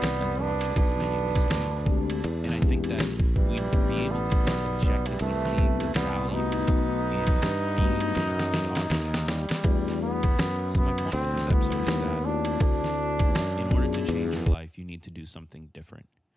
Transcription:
Already playing: tenor saxophone G3, trombone B3
0.02 fretless electric bass C2, snare, hi-hat pedal, ride
0.39 tenor saxophone B3, trombone D4
0.61 ride
0.76 fretless electric bass B1, tenor saxophone B3, trombone D4, kick, ride
1.00 snare
1.35 kick, ride
1.50 fretless electric bass D2, snare, hi-hat pedal, ride
1.85 vibraphone G#3 C4 D4 G4, kick
2.10 ride
2.24 fretless electric bass E2, ride
2.49 snare
2.59 vibraphone G#3 C4 D4 G4, kick
2.84 ride
2.98 fretless electric bass A#1, snare, hi-hat pedal, ride
3.20 kick
3.35 tenor saxophone E3, trombone G3, kick
3.57 ride
3.71 fretless electric bass A1, vibraphone B3 C4 D4 G4, kick, ride
3.97 snare
4.10 tenor saxophone G3, trombone B3
4.32 kick, ride
4.47 fretless electric bass B1, snare, hi-hat pedal, ride
4.83 tenor saxophone G3, trombone B3, kick
5.06 tenor saxophone E3, trombone G3, ride
5.19 fretless electric bass C2, tenor saxophone E3, trombone A3, ride
5.45 snare
5.55 vibraphone B3 C4 D4 G4, kick
5.80 ride
5.94 fretless electric bass C2, tenor saxophone G3, trombone B3, snare, hi-hat pedal, ride
6.29 vibraphone A3 B3 D#4 F#4, tenor saxophone B3
6.34 trombone D#4
6.52 ride
6.66 fretless electric bass B1, vibraphone A3 B3 D#4 F#4, kick, ride
7.27 kick, ride
7.42 fretless electric bass G2, snare, hi-hat pedal, ride
7.77 vibraphone A3 B3 D#4 F#4, kick
8.00 ride
8.15 fretless electric bass F#2, snare, ride
8.39 snare
8.54 snare
8.75 snare, ride
8.90 fretless electric bass D#2, snare, hi-hat pedal, ride
9.14 snare
9.28 trombone G3, snare
9.49 muted fretless electric bass stroke, snare, ride
9.62 fretless electric bass E2, vibraphone G3 A3 D4 F#4, kick, ride
9.88 snare
10.03 trombone B3
10.23 kick, ride
10.39 fretless electric bass F#2, snare, hi-hat pedal, ride
10.75 trombone B3, kick
10.98 ride
11.12 fretless electric bass D2, trombone C4, ride
11.37 snare
11.47 vibraphone G3 A3 D4 E4, kick
11.52 trombone B3
11.72 ride
11.87 fretless electric bass D#2, snare, hi-hat pedal, ride
12.21 vibraphone A3 C4 E4 F#4
12.26 trombone D4
12.45 ride
12.60 fretless electric bass D2, trombone D4, kick, ride
12.84 snare
13.19 kick, ride
13.35 fretless electric bass F#2, snare, hi-hat pedal, ride
13.69 vibraphone B3 D4 F4 F#4, kick
13.80 vibraphone G#4
13.94 ride
14.09 fretless electric bass E2, ride
14.33 snare
14.46 kick

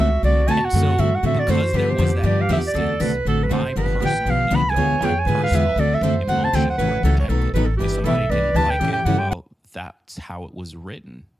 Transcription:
Already playing: upright bass C#2, clarinet F#4
0.00 clarinet E5
0.23 upright bass C2, steel-string acoustic guitar D3 A3 C4 F#4 A4, clarinet D5
0.48 upright bass E2, steel-string acoustic guitar D3 A3 C4 F#4 A4, clarinet G#5 A5
0.65 clarinet F#5
0.73 upright bass F#2, steel-string acoustic guitar D3 A3 C4 F#4 A4
0.98 upright bass G2, steel-string acoustic guitar D3 A3 C4 F#4 A4, clarinet E5
1.15 clarinet F#5
1.23 upright bass A2, steel-string acoustic guitar D3 A3 C4 F#4 A4, clarinet E5
1.39 clarinet D5
1.48 upright bass F#2, steel-string acoustic guitar D3 A3 C4 F#4 A4, clarinet C5
1.73 upright bass G2, steel-string acoustic guitar D3 F3 B3 D4 G4, clarinet G4 B4
1.91 clarinet C5
1.98 upright bass F2, steel-string acoustic guitar D3 F3 B3 D4 G4
2.23 upright bass G2, steel-string acoustic guitar D3 F3 B3 D4 G4, clarinet D5
2.41 clarinet F5
2.49 upright bass E2, steel-string acoustic guitar D3 F3 B3 D4 G4, clarinet E5
2.67 clarinet D5
2.75 upright bass D2, steel-string acoustic guitar D3 A3 C4 F#4 A4, clarinet A4
3.00 upright bass C2, steel-string acoustic guitar D3 A3 C4 F#4 A4, clarinet B4
3.25 upright bass A1, steel-string acoustic guitar D3 A3 C4 F#4 A4, clarinet A4
3.43 clarinet B4
3.49 upright bass F#1, steel-string acoustic guitar D3 A3 C4 F#4 A4, clarinet C5
3.76 upright bass G1, steel-string acoustic guitar D3 F3 B3 D4 G4, clarinet B4
3.99 upright bass A1, steel-string acoustic guitar D3 F3 B3 D4 G4
4.06 clarinet G5
4.26 upright bass B1, steel-string acoustic guitar D3 F3 B3 D4 G4
4.30 clarinet F5
4.51 upright bass C2, steel-string acoustic guitar D3 F3 B3 D4 G4
4.56 clarinet B5
4.70 clarinet G#5
4.76 upright bass D2, steel-string acoustic guitar D3 G#3 B3 F4 G#4, clarinet C#5
5.01 upright bass F2, steel-string acoustic guitar D3 G#3 B3 F4 G#4
5.05 clarinet G5
5.19 clarinet G#5
5.26 upright bass G#2, steel-string acoustic guitar D3 G#3 B3 F4 G#4, clarinet B4
5.43 clarinet F5
5.51 upright bass E2, steel-string acoustic guitar D3 G#3 B3 F4 G#4
5.56 clarinet E5
5.76 upright bass D2, steel-string acoustic guitar D3 A3 C4 F#4 A4, clarinet A4
5.80 clarinet D5
5.95 clarinet E5
6.01 upright bass F#2, steel-string acoustic guitar D3 A3 C4 F#4 A4, clarinet C5
6.27 upright bass E2, steel-string acoustic guitar D3 A3 C4 F#4 A4, clarinet F#5
6.44 clarinet A5
6.53 upright bass D2, steel-string acoustic guitar D3 A3 C4 F#4 A4, clarinet G5
6.70 clarinet F#5
6.78 upright bass A1, steel-string acoustic guitar C#3 E3 F#3 A3 C#4 E4 F#4 A4, clarinet B4
7.03 upright bass C#2, steel-string acoustic guitar C#3 E3 F#3 A3 C#4 E4 F#4 A4, clarinet A4
7.20 clarinet C#5
7.29 upright bass B1, steel-string acoustic guitar B2 D#3 F#3 A3 B3 D#4 F#4 A4, clarinet A4
7.54 upright bass A1, steel-string acoustic guitar B2 D#3 F#3 A3 B3 D#4 F#4 A4, clarinet B4
7.65 clarinet A4
7.77 upright bass G1, steel-string acoustic guitar E3 G3 B3 D4 E4 B4, clarinet G4
7.82 steel-string acoustic guitar G4
8.04 upright bass B1, steel-string acoustic guitar E3 G3 B3 D4 E4 G4 B4, clarinet A4 E5
8.30 upright bass C2, steel-string acoustic guitar E3 G3 B3 D4 E4 G4 B4, clarinet B4 D5
8.55 upright bass D2, steel-string acoustic guitar E3 G3 B3 D4 E4 G4 B4, clarinet A5
8.70 clarinet G5
8.80 upright bass A2, steel-string acoustic guitar C#3 E3 G3 A3 C#4 E4 G4 A4, clarinet G4
8.93 clarinet G5
9.05 upright bass G2, steel-string acoustic guitar C#3 E3 G3 A3 C#4 E4 G4 A4, clarinet F#5
9.19 clarinet G5

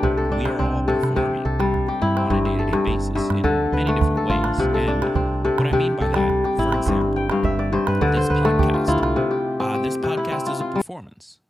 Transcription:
Already playing: kora A3 D4 F4 G4
0.03 fretless electric bass C2, kora C3, calabash thump
0.17 kora A4, calabash click
0.32 kora D4
0.45 kora C3, calabash click
0.59 fretless electric bass C2, kora C4, calabash thump
0.88 kora C3 A4
1.03 fretless electric bass C3, calabash click
1.16 kora C3 G4, calabash thump
1.45 fretless electric bass C2, kora A4
1.59 kora G3, calabash click
1.74 calabash thump, calabash click
1.88 kora G4, calabash click
2.02 fretless electric bass G2, kora E4
2.16 kora C4, calabash click
2.30 fretless electric bass G1, kora G2, calabash thump
2.45 kora E5, calabash click
2.59 kora A4
2.73 kora G2, calabash click
2.87 fretless electric bass G1, calabash thump
3.15 kora G2 E5
3.30 fretless electric bass G2, calabash click
3.44 fretless electric bass D2, kora D3 A4, calabash thump
3.72 fretless electric bass D2, kora B4
3.87 kora A3, calabash click
4.01 calabash thump, calabash click
4.16 kora A4, calabash click
4.29 fretless electric bass A1, kora F4
4.44 kora D4, calabash click
4.58 fretless electric bass C2, kora C3, calabash thump
4.73 kora A4, calabash click
4.88 kora D4
5.02 kora C3, calabash click
5.15 fretless electric bass C2, kora C4, calabash thump
5.45 kora C3 A4
5.58 fretless electric bass C3, calabash click
5.71 kora C3 G4, calabash thump
6.01 fretless electric bass C2, kora A4
6.14 kora G3, calabash click
6.29 calabash thump, calabash click
6.44 kora G4, calabash click
6.58 fretless electric bass A1, kora E4
6.72 kora C4, calabash click
6.86 fretless electric bass G1, kora G2, calabash thump, calabash click
7.01 calabash click
7.16 kora G5
7.30 kora G2 F5, calabash click
7.43 fretless electric bass G1, kora E5, calabash thump
7.59 kora D5, calabash click
7.73 kora G2 C5
7.87 fretless electric bass G2, kora B4, calabash click
8.01 fretless electric bass D2, kora D3 D5, calabash thump, calabash click
8.17 kora C5
8.30 fretless electric bass D2, kora B4, calabash click
8.45 kora A3 A4, calabash click
8.59 kora G4, calabash thump
8.74 kora F4, calabash click
8.88 fretless electric bass D2, kora E4 F4
9.02 fretless electric bass C2, kora F4, calabash click
9.16 kora C3
9.31 kora G4
9.60 kora C4
9.74 kora G4
10.03 kora C3
10.17 kora E4
10.32 kora C4
10.46 kora F4
10.60 kora F4
10.75 kora G3

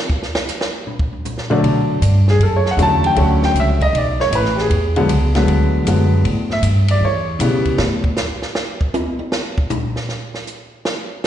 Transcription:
0.10 kick
0.23 snare
0.35 snare
0.48 snare, hi-hat pedal
0.61 snare
0.87 floor tom
0.99 kick
1.13 floor tom
1.25 floor tom, hi-hat pedal
1.38 snare
1.50 grand piano D3 F#3 A3 D4, floor tom
1.63 upright bass B2, ride
2.01 upright bass G2, hi-hat pedal, ride
2.28 grand piano G#4, snare
2.39 upright bass F#2, ride
2.43 grand piano A4
2.56 grand piano C#5
2.66 snare
2.71 grand piano F#5
2.77 upright bass E2, grand piano D3 F#3 A3 C#4, hi-hat pedal, ride
2.82 grand piano A5
3.04 grand piano G5, ride
3.16 upright bass D2, grand piano D3 F#3 A3 C#4, ride
3.21 grand piano F#5
3.43 grand piano G5, snare
3.54 upright bass C#2, hi-hat pedal, ride
3.60 grand piano E5
3.81 grand piano D#5, kick, ride
3.93 upright bass B1, ride
3.97 grand piano D5
4.20 grand piano C#5, snare
4.31 upright bass A1, hi-hat pedal, ride
4.35 grand piano B4
4.45 snare
4.55 grand piano G4, snare
4.60 grand piano G#4
4.70 upright bass E2, ride
4.96 grand piano D3 F#3 G#3 B3, ride
5.08 upright bass C#2, hi-hat pedal, ride
5.35 grand piano D3 F#3 G#3 B3, snare, ride
5.47 upright bass D2, ride
5.85 upright bass F#2, grand piano D3 F#3 G#3 B3, hi-hat pedal, ride
6.25 upright bass A2, ride
6.50 grand piano E5, snare
6.62 upright bass G2, hi-hat pedal, ride
6.88 grand piano D5, ride
7.01 upright bass E2
7.05 grand piano C#5
7.39 upright bass B2, grand piano C#3 E3 G3 B3, hi-hat pedal, ride
7.65 kick, ride
7.78 upright bass A2, snare
8.04 kick
8.17 snare, hi-hat pedal
8.42 snare
8.55 snare
8.81 kick
8.94 hi-hat pedal, high tom
9.19 high tom
9.32 snare
9.58 kick
9.70 floor tom, hi-hat pedal
9.96 snare
10.09 snare
10.34 snare
10.47 hi-hat pedal
10.85 snare

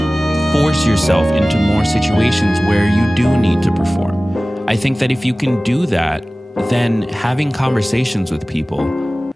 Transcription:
Already playing: fingered electric bass D#2, felt piano D#2 D#3 C#4 F#4 D#5, string section F#3 C#4 A#4 D#5, vibraphone D#4, violin D#5
0.30 vibraphone A#3
0.66 fingered electric bass D#2, vibraphone C#4
1.02 fingered electric bass D#2, vibraphone A#3, felt piano C#4 F#4 D#5
1.06 violin C#5
1.42 violin F5
1.76 fingered electric bass D#2, violin F#5
2.08 violin F#5
2.12 fingered electric bass F2, felt piano F3 G#3 F4 D#5, string section F3 C4 G#4, vibraphone D#4, violin G#5
2.49 vibraphone G#3
2.87 fingered electric bass F2, vibraphone C4
3.23 fingered electric bass F2, vibraphone G#3, felt piano G#3 F4 D#5
3.61 felt piano G#5
3.80 felt piano F5
3.97 fingered electric bass F#2, felt piano D#5
4.35 felt piano G#1 G#2 G#3 G4 C5
5.46 felt piano G#3 G4 C5
6.56 felt piano G#1 G#2 G#3 G4 C5
7.66 felt piano G#3 G4 C5
8.78 felt piano C#2 C#3 F3 C#4 C5

